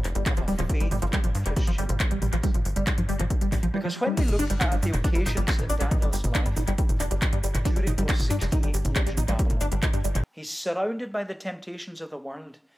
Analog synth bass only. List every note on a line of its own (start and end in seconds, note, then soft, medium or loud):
0.04 0.14 F1 loud
0.15 0.24 G1 medium
0.37 0.46 D1 medium
0.48 0.57 D1 medium
0.59 0.68 D1 medium
0.81 0.90 G1 loud
0.91 1.00 G1 loud
1.02 1.11 G1 medium
1.24 1.33 G1 medium
1.35 1.44 G2 loud
1.46 1.55 F1 medium
1.68 1.77 G1 medium
1.78 1.88 G1 medium
1.89 1.98 G1 medium
2.11 2.20 A1 medium
2.22 2.31 A1 medium
2.33 2.42 A1 medium
2.54 2.64 G1 medium
2.65 2.74 G1 loud
2.76 2.85 G1 medium
2.98 3.07 G2 medium
3.09 3.18 G1 loud
3.20 3.29 G1 medium
3.41 3.50 G1 medium
3.52 3.61 A1 loud
3.63 3.72 A#1 medium
4.28 4.37 G1 medium
4.39 4.48 G1 loud
4.50 4.59 G1 medium
4.72 4.81 G1 loud
4.82 4.92 G2 loud
4.93 5.03 F1 medium
5.15 5.24 G1 medium
5.26 5.35 G1 medium
5.37 5.46 G1 medium
5.59 5.68 A1 medium
5.70 5.79 A1 medium
5.80 5.90 A1 medium
6.02 6.11 G1 medium
6.13 6.22 G1 loud
6.24 6.33 G1 medium
6.46 6.55 G2 loud
6.57 6.66 G1 loud
6.68 6.77 G1 medium
6.89 6.98 G1 medium
7.00 7.09 F1 loud
7.11 7.20 G1 medium
7.33 7.42 G2 medium
7.44 7.53 G1 medium
7.54 7.64 G1 medium
7.76 7.85 G1 loud
7.87 7.96 G1 loud
7.98 8.07 G1 medium
8.20 8.29 G1 medium
8.30 8.40 G2 loud
8.41 8.50 F1 medium
8.63 8.72 G1 medium
8.74 8.83 G1 loud
8.85 8.94 G1 medium
9.06 9.16 A1 medium
9.17 9.26 A1 loud
9.28 9.37 A1 medium
9.50 9.59 G1 loud
9.61 9.70 G1 loud
9.72 9.81 G1 medium
9.93 10.03 G2 medium
10.04 10.13 G1 loud
10.15 10.24 G1 medium